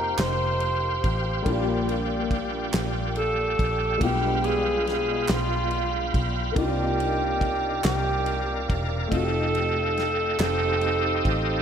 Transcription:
Already playing: F1 A#3 C4 D#4 F4 G4 A#4 C5 F5 G5
0.18 F1 C5, snare, clap, ride
0.60 ride
1.04 A1, kick, ride
1.42 A#1 A#2 G3 A#3 D5, kick, ride
1.46 D4 F4 G4
1.89 ride
2.31 kick, ride
2.73 A#1, snare, clap, ride
3.16 A4, ride
3.59 A#1, kick, ride
3.97 B1 B2 G#3 A#3, kick
4.01 G3 D4 F4 G4 G5 B5, ride
4.06 B3
4.44 G#4, ride
4.87 G#4, snare, ride
5.28 B1 F4, snare, clap, ride
5.71 ride
6.14 B1, kick, ride
6.52 C3 A#3 C4 D4
6.56 C2 D#4 F4 G4 A#4 D5 F5, kick, ride
7.00 ride
7.41 kick, ride
7.83 C2 G4, snare, clap, ride
8.26 ride
8.70 E1, kick, ride
9.07 A3 C4 D#4 A4
9.11 F1 F4 F#4 A4 D#5 G5, kick, ride
9.22 G4
9.55 ride
9.97 snare, ride
10.39 F1 C4 D#4 G4 A4, snare, clap, ride
10.81 ride
11.25 A1, kick, ride

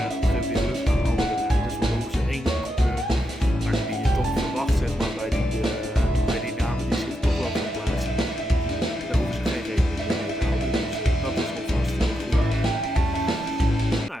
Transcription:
Already playing: F#5
0.09 G3 C#4 E4 E5, muted upright bass stroke, closed hi-hat
0.22 G1 A2 E3 G3 C#4 E4 E5, kick, snare, closed hi-hat
0.40 G3 C#4 E4, closed hi-hat
0.53 F#1 E3 G3 C#4 E4 C#5, snare, closed hi-hat
0.72 G3 C#4 E4, snare, closed hi-hat
0.86 E1 E2 B2 E3 G#3 D4 E4 D5, kick, closed hi-hat
1.05 E3 G#3 D4 E4, kick, closed hi-hat
1.18 E3 G#3 D4 E4 F#5, snare, closed hi-hat
1.37 E3 G#3 D4 E4, muted upright bass stroke, closed hi-hat
1.50 G#1 E2 B2 E3 G#3 D4 E4 G#5, kick, closed hi-hat
1.69 E3 G#3 D4 E4, muted upright bass stroke, closed hi-hat
1.82 A1 E3 G#3 D4 E4 G#5, snare, closed hi-hat
2.01 E3 G#3 D4 E4, muted upright bass stroke, closed hi-hat
2.13 B1 B2 D#3 A3 B3 F#4, kick, closed hi-hat
2.31 A3 B3 F#4, muted upright bass stroke, closed hi-hat
2.44 D#2 D#3 A3 B3 F#4 C#5, snare, closed hi-hat
2.64 A3 B3 F#4 D#5, closed hi-hat
2.77 C#2 B2 D#3 A3 B3 F#4 F#5, kick, snare, closed hi-hat
2.96 A3 B3 F#4 G#5, muted upright bass stroke, closed hi-hat
3.08 B1 D#3 A3 B3 F#4, snare, closed hi-hat
3.28 A3 B3 F#4, muted upright bass stroke, snare, closed hi-hat
3.40 A1 A2 E3 G3 C#4 E4, kick, closed hi-hat
3.59 G3 C#4 E4, snare, closed hi-hat
3.72 E3 G3 C#4 E4 E5, snare, closed hi-hat
3.91 G3 C#4 E4 F#5, muted upright bass stroke, closed hi-hat
4.03 E1 A2 E3 G3 C#4 E4 G5, kick, snare, closed hi-hat
4.22 G3 C#4 E4 A5, closed hi-hat
4.35 E3 G3 C#4 E4, snare, closed hi-hat
4.54 G3 C#4 E4, muted upright bass stroke, closed hi-hat
4.67 E1 E2 B2 E3 G#3 D4 E4, kick, closed hi-hat
4.86 E3 G#3 D4 E4, closed hi-hat
4.99 E3 G#3 D4 E4 B4, snare, closed hi-hat
5.19 E3 G#3 D4 E4 C#5, muted upright bass stroke, closed hi-hat
5.31 B1 E2 B2 E3 G#3 D4 E4 D5, kick, closed hi-hat
5.51 E3 G#3 D4 E4, closed hi-hat
5.64 E3 G#3 D4 E4 D5, snare, closed hi-hat
5.82 E3 G#3 D4 E4, muted upright bass stroke, closed hi-hat
5.95 E1 E2 B2 E3 G#3 D4 E4 E5, kick, closed hi-hat
6.14 E3 G#3 D4 E4, kick, closed hi-hat
6.26 E3 G#3 D4 E4, snare, closed hi-hat
6.46 E3 G#3 D4 E4, muted upright bass stroke, closed hi-hat
6.59 B1 E2 B2 E3 G#3 D4 E4, kick, closed hi-hat
6.77 E3 G#3 D4 E4, closed hi-hat
6.90 E3 G#3 D4 E4, snare, closed hi-hat
7.09 E3 G#3 D4 E4, muted upright bass stroke, closed hi-hat
7.22 E2 B2 E3 G#3 D4 E4, kick, crash
7.42 E3 G#3 D4 E4 E5, snare, ride
7.54 E3 G#3 D4 E4 B4, snare, ride
7.66 E5
7.73 E3 G#3 D4 E4 E5, muted upright bass stroke, ride
7.86 B1 E2 B2 E3 G#3 D4 E4 B4, kick, ride
7.97 E5
8.05 E3 G#3 D4 E4 E5, ride
8.17 E3 G#3 D4 E4 B4, snare, ride
8.29 E5
8.37 E3 G#3 D4 E4 E5, muted upright bass stroke, ride
8.50 E2 B2 E3 G#3 D4 E4, kick, ride
8.69 E3 G#3 D4 E4, snare, ride
8.81 E3 G#3 D4 E4, snare, ride
9.00 E3 G#3 D4 E4, muted upright bass stroke, ride
9.13 B1 E2 B2 E3 G#3 D4 E4, kick, ride
9.32 E3 G#3 D4 E4, ride
9.45 E3 G#3 D4 E4, snare, ride
9.65 E3 G#3 D4 E4, muted upright bass stroke, ride
9.76 E2 B2 E3 G#3 D4 E4, kick, ride
9.95 E3 G#3 D4 E4 E5, snare, ride
10.08 E3 G#3 D4 E4 B4, snare, ride
10.19 E5
10.28 E3 G#3 D4 E4 E5, muted upright bass stroke, ride
10.41 B1 E2 B2 E3 G#3 D4 E4 B4, kick, ride
10.52 E5
10.60 E3 G#3 D4 E4 E5, ride
10.73 E3 G#3 D4 E4 B4, snare, ride
10.83 E5
10.92 E3 G#3 D4 E4 E5, muted upright bass stroke, snare, ride
11.04 E2 B2 E3 G#3 D4 E4, kick, ride
11.24 E3 G#3 D4 E4, snare, ride
11.36 E3 G#3 D4 E4, snare, ride
11.55 E3 G#3 D4 E4, muted upright bass stroke, ride
11.68 B1 E2 B2 E3 G#3 D4 E4, kick, ride
11.87 E3 G#3 D4 E4, ride
12.00 E3 G#3 D4 E4, kick, snare, ride
12.18 E3 G#3 D4 E4, muted upright bass stroke, ride
12.31 A1 A2 E3 G3 C#4 E4 B4 E5, kick, ride
12.50 G3 C#4 E4 B4 E5, snare, ride
12.63 E3 G3 C#4 E4 E5 G5, snare, ride
12.82 G3 C#4 E4 E5 G5, muted upright bass stroke, ride
12.95 E2 A2 E3 G3 C#4 E4 E5 A5, kick, ride
13.14 G3 C#4 E4 E5 A5, ride
13.27 E3 G3 C#4 E4 A5, snare, ride
13.46 G3 C#4 E4, muted upright bass stroke, ride
13.59 A1 A2 E3 G3 C#4 E4, kick, snare, ride
13.77 G3 C#4 E4, snare, ride
13.90 E3 G3 C#4 E4, snare, ride

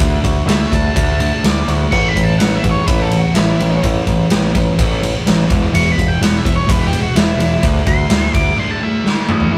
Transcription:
0.00 D2 D3 A3 D4, kick, ride
0.24 D2 D3 A3 F#4, kick, ride
0.46 D2 D3 A3 E5, snare, ride
0.72 D2 D3 A3 D4 A5, kick, ride
0.96 D2 D3 A3 D4, kick, ride
1.20 D3 A3 D4 A5, ride
1.44 D2 D3 A3 D5, snare, ride
1.68 D2 D3 A3 F#4, ride
1.91 A1 A2 E3 A3 C#6, kick, crash
2.08 B5
2.16 A1 A2 E3, kick, ride
2.24 A5
2.39 A1 A2 E3 F#5, snare, ride
2.55 E5
2.64 A1 A2 E3, kick, ride
2.71 C#5
2.86 A1 A2 E3 A3 B4, kick, ride
3.02 A4
3.10 A2 E3, ride
3.17 F#4
3.34 A1 A2 E3 E4, snare, ride
3.60 A1 A2 E3, ride
3.83 A1 A2 E3 A3, kick, ride
4.07 A1 A2 E3, kick, ride
4.30 A1 A2 E3, snare, ride
4.54 A1 A2 E3, kick, ride
4.78 A1 A2 E3 A3, kick, ride
5.02 A2 E3, ride
5.27 A1 A2 E3, snare, ride
5.49 E1 E2 B2 E3 G#3 B3, kick, ride
5.73 E1 E2 B2 E3 G#3 B3 C#6, ride
5.92 B5
5.97 E1 E2 B2 E3 G#3, kick, ride
6.08 G5
6.21 E1 E2 B2 E3 G#3 F#5, snare, ride
6.38 E5
6.44 E1 E2 B2 E3 G#3, kick, ride
6.56 C#5
6.67 E1 E2 B2 E3 G#3 B3 B4, kick, ride
6.87 G4
6.92 E2 B2 E3 G#3, ride
7.02 F#4
7.15 E1 E2 B2 E3 G#3 E4, snare, ride
7.37 E1 E2 B2 E3 G#3, ride
7.63 D2 D3 A3 D4, kick, ride
7.87 D2 D3 A3 C6, kick, ride
8.10 D2 D3 A3, snare, ride
8.34 D2 D3 A3 D6, kick, ride
8.56 D3 A3 D4 C6
8.71 A5
8.79 D3 A3 E5
9.05 D3 A3 F#4 D5 F#5, snare
9.29 D3 A3 E4 E5, mid tom
9.40 floor tom
9.51 E3 G#3 B3 E4

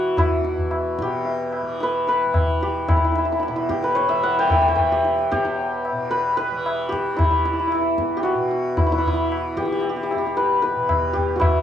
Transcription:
Already playing: E2 B2 E3 E4 F#4 B4
0.17 E4, tabla na, tabla ge
0.40 E2
0.45 tabla te
0.58 tabla ge
0.71 tabla na
0.99 B2 G4, tabla ke
1.25 tabla tin
1.53 tabla na
1.62 E3
1.80 B4, tabla te
2.08 B4, tabla te
2.25 E3
2.34 tabla na, tabla ge
2.61 G4, tabla te
2.87 E2 E4, tabla na, tabla ge
2.97 E4
3.04 E4
3.12 E4, tabla te
3.18 E4
3.25 E4
3.32 E4
3.39 E4, tabla te
3.48 B2 E4
3.56 E4, tabla te
3.69 G4, tabla ke
3.83 B4, tabla te
3.95 C#5, tabla te
4.08 E3 E5
4.23 F#5, tabla te
4.39 G5
4.47 G5, tabla na, tabla ge
4.52 G5
4.62 G5
4.68 E3 G5
4.75 G5, tabla ge
4.92 G4
5.05 tabla te
5.19 tabla te
5.32 E2 G4, tabla ke
5.45 tabla te
5.58 tabla tin
5.85 tabla na
5.92 B2
6.11 B4, tabla te
6.37 B4, tabla te
6.51 E3
6.66 tabla na
6.89 G4, tabla ke
7.13 E3 E4
7.19 tabla na, tabla ge
7.24 E4
7.30 E4
7.39 E4
7.45 E4, tabla te
7.53 E4
7.59 E4
7.67 E4
7.72 E2 E4, tabla na
7.81 E4
7.98 tabla ke
8.17 G4
8.23 F#4, tabla te
8.35 B2
8.51 tabla te
8.77 E4, tabla na, tabla ge
8.86 E4
8.92 E3 E4
8.98 E4
9.06 E4, tabla ge
9.13 E4
9.32 tabla na
9.56 E3 G4, tabla ke
9.65 G4
9.72 G4
9.80 G4, tabla tin
9.89 G4
9.96 G4
10.03 G4
10.11 E2 G4, tabla na
10.18 G4
10.26 G4
10.37 B4, tabla te
10.62 B4, tabla te
10.76 B2
10.89 tabla na, tabla ge
11.13 G4, tabla ge
11.35 E3 F#4
11.40 E4, tabla na, tabla ge

